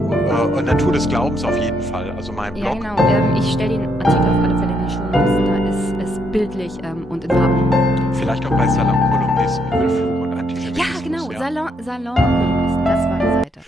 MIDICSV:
0, 0, Header, 1, 2, 480
1, 0, Start_track
1, 0, Key_signature, -1, "major"
1, 0, Tempo, 759494
1, 444, Time_signature, 6, 3, 24, 8
1, 1893, Tempo, 722022
1, 2853, Tempo, 699301
1, 4293, Tempo, 784314
1, 5733, Tempo, 821918
1, 7653, Tempo, 703400
1, 8512, End_track
2, 0, Start_track
2, 0, Title_t, "Grand piano"
2, 0, Program_c, 0, 0
2, 0, Control_c, 0, 64, 127
2, 0, Note_on_c, 0, 31, 42
2, 0, Note_on_c, 0, 49, 32
2, 0, Note_on_c, 0, 52, 34
2, 0, Note_on_c, 0, 57, 35
2, 0, Note_on_c, 0, 67, 38
2, 0, Note_on_c, 0, 76, 54
2, 75, Note_on_c, 0, 74, 61
2, 82, Note_off_c, 0, 76, 0
2, 86, Note_on_c, 0, 65, 43
2, 193, Note_on_c, 0, 70, 60
2, 195, Note_off_c, 0, 65, 0
2, 198, Note_off_c, 0, 74, 0
2, 198, Note_on_c, 0, 62, 43
2, 420, Note_off_c, 0, 31, 0
2, 421, Note_off_c, 0, 49, 0
2, 422, Note_off_c, 0, 52, 0
2, 422, Note_off_c, 0, 57, 0
2, 424, Note_off_c, 0, 62, 0
2, 434, Note_on_c, 0, 69, 56
2, 438, Note_off_c, 0, 70, 0
2, 445, Note_on_c, 0, 62, 43
2, 446, Note_on_c, 0, 50, 34
2, 447, Note_on_c, 0, 29, 42
2, 450, Note_on_c, 0, 53, 36
2, 452, Note_on_c, 0, 57, 35
2, 455, Control_c, 0, 64, 0
2, 460, Note_off_c, 0, 67, 0
2, 551, Control_c, 0, 64, 127
2, 917, Note_off_c, 0, 62, 0
2, 929, Note_on_c, 0, 74, 72
2, 936, Note_on_c, 0, 65, 50
2, 937, Note_off_c, 0, 69, 0
2, 1865, Note_off_c, 0, 65, 0
2, 1868, Note_off_c, 0, 50, 0
2, 1869, Note_off_c, 0, 29, 0
2, 1870, Note_off_c, 0, 53, 0
2, 1871, Note_off_c, 0, 57, 0
2, 1880, Note_on_c, 0, 81, 80
2, 1886, Note_off_c, 0, 74, 0
2, 1889, Note_on_c, 0, 72, 62
2, 1890, Note_on_c, 0, 33, 48
2, 1892, Note_on_c, 0, 57, 40
2, 1893, Note_on_c, 0, 48, 41
2, 1894, Note_on_c, 0, 53, 39
2, 1906, Control_c, 0, 64, 0
2, 2022, Control_c, 0, 64, 127
2, 2585, Note_off_c, 0, 72, 0
2, 2590, Note_off_c, 0, 33, 0
2, 2591, Note_off_c, 0, 57, 0
2, 2592, Note_off_c, 0, 48, 0
2, 2593, Note_off_c, 0, 53, 0
2, 2593, Note_on_c, 0, 79, 82
2, 2604, Note_on_c, 0, 70, 58
2, 2607, Note_off_c, 0, 81, 0
2, 2608, Note_on_c, 0, 34, 47
2, 2608, Note_on_c, 0, 53, 41
2, 2610, Note_on_c, 0, 62, 42
2, 2612, Note_on_c, 0, 50, 39
2, 2625, Control_c, 0, 64, 0
2, 2729, Control_c, 0, 64, 127
2, 3306, Note_off_c, 0, 70, 0
2, 3313, Note_off_c, 0, 34, 0
2, 3313, Note_off_c, 0, 53, 0
2, 3314, Note_off_c, 0, 62, 0
2, 3315, Note_off_c, 0, 50, 0
2, 3328, Note_off_c, 0, 79, 0
2, 3330, Note_on_c, 0, 77, 73
2, 3334, Note_on_c, 0, 71, 55
2, 3340, Note_on_c, 0, 50, 39
2, 3340, Note_on_c, 0, 55, 41
2, 3341, Note_on_c, 0, 35, 48
2, 3342, Note_on_c, 0, 62, 41
2, 3351, Control_c, 0, 64, 0
2, 3474, Control_c, 0, 64, 127
2, 3785, Note_off_c, 0, 71, 0
2, 3810, Note_off_c, 0, 77, 0
2, 4746, Note_off_c, 0, 50, 0
2, 4746, Note_off_c, 0, 55, 0
2, 4747, Note_off_c, 0, 35, 0
2, 4747, Note_off_c, 0, 62, 0
2, 4759, Note_on_c, 0, 72, 64
2, 4768, Note_on_c, 0, 65, 48
2, 4769, Note_on_c, 0, 53, 38
2, 4771, Note_on_c, 0, 36, 50
2, 4771, Note_on_c, 0, 57, 38
2, 4773, Note_on_c, 0, 60, 41
2, 4780, Control_c, 0, 64, 0
2, 4904, Control_c, 0, 64, 127
2, 5002, Note_off_c, 0, 65, 0
2, 5012, Note_off_c, 0, 72, 0
2, 5016, Note_on_c, 0, 81, 76
2, 5021, Note_on_c, 0, 72, 58
2, 5471, Note_off_c, 0, 72, 0
2, 5473, Note_off_c, 0, 53, 0
2, 5474, Note_off_c, 0, 36, 0
2, 5474, Note_off_c, 0, 57, 0
2, 5475, Note_off_c, 0, 60, 0
2, 5493, Note_off_c, 0, 81, 0
2, 5497, Note_on_c, 0, 36, 41
2, 5499, Note_on_c, 0, 58, 33
2, 5500, Note_on_c, 0, 52, 34
2, 5501, Note_on_c, 0, 62, 35
2, 5504, Note_on_c, 0, 79, 57
2, 5508, Control_c, 0, 64, 0
2, 5551, Note_off_c, 0, 79, 0
2, 5553, Note_on_c, 0, 81, 53
2, 5599, Note_on_c, 0, 79, 58
2, 5601, Note_off_c, 0, 81, 0
2, 5613, Control_c, 0, 64, 127
2, 5650, Note_off_c, 0, 79, 0
2, 5653, Note_on_c, 0, 81, 59
2, 5703, Note_off_c, 0, 81, 0
2, 5707, Note_on_c, 0, 79, 55
2, 5756, Note_off_c, 0, 79, 0
2, 5760, Note_on_c, 0, 81, 59
2, 5806, Note_on_c, 0, 79, 58
2, 5807, Note_off_c, 0, 81, 0
2, 5856, Note_off_c, 0, 79, 0
2, 5864, Note_on_c, 0, 81, 56
2, 5911, Note_off_c, 0, 81, 0
2, 5919, Note_on_c, 0, 79, 50
2, 5963, Note_on_c, 0, 81, 51
2, 5964, Note_off_c, 0, 79, 0
2, 6010, Note_on_c, 0, 79, 64
2, 6013, Note_off_c, 0, 81, 0
2, 6015, Note_on_c, 0, 70, 47
2, 6194, Note_off_c, 0, 36, 0
2, 6194, Note_off_c, 0, 58, 0
2, 6195, Note_off_c, 0, 52, 0
2, 6195, Note_off_c, 0, 62, 0
2, 6202, Note_off_c, 0, 70, 0
2, 6214, Note_off_c, 0, 79, 0
2, 6216, Note_on_c, 0, 77, 59
2, 6221, Note_on_c, 0, 69, 45
2, 6224, Control_c, 0, 64, 0
2, 6224, Note_on_c, 0, 53, 32
2, 6225, Note_on_c, 0, 41, 39
2, 6227, Note_on_c, 0, 57, 35
2, 6231, Note_on_c, 0, 60, 33
2, 6334, Control_c, 0, 64, 127
2, 7409, Note_off_c, 0, 69, 0
2, 7430, Note_off_c, 0, 77, 0
2, 7635, Note_off_c, 0, 41, 0
2, 7635, Note_off_c, 0, 53, 0
2, 7637, Note_off_c, 0, 57, 0
2, 7638, Note_off_c, 0, 60, 0
2, 7644, Note_on_c, 0, 77, 82
2, 7652, Note_on_c, 0, 29, 53
2, 7658, Note_on_c, 0, 41, 61
2, 7666, Control_c, 0, 64, 0
2, 7793, Control_c, 0, 64, 127
2, 8117, Note_on_c, 0, 76, 72
2, 8130, Note_off_c, 0, 77, 0
2, 8351, Note_on_c, 0, 74, 73
2, 8352, Note_off_c, 0, 29, 0
2, 8355, Note_off_c, 0, 41, 0
2, 8366, Note_off_c, 0, 76, 0
2, 8369, Note_on_c, 0, 53, 43
2, 8373, Note_on_c, 0, 57, 41
2, 8377, Note_on_c, 0, 60, 47
2, 8512, Note_off_c, 0, 53, 0
2, 8512, Note_off_c, 0, 57, 0
2, 8512, Note_off_c, 0, 60, 0
2, 8512, Note_off_c, 0, 74, 0
2, 8512, End_track
0, 0, End_of_file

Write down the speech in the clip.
Äh, Natur des Glaubens auf jeden Fall, also mein Blog. Ja, genau. Ähm, ich stelle den Artikel auf alle Fälle in den Shownotes, da ist es bildlich ähm, und in Farbe nochmal. Vielleicht auch bei Salonkolumnisten, Ölfluch und Antisemitismus. Ja, genau, ja. Salon, Salonkolumnisten, das war die Seite.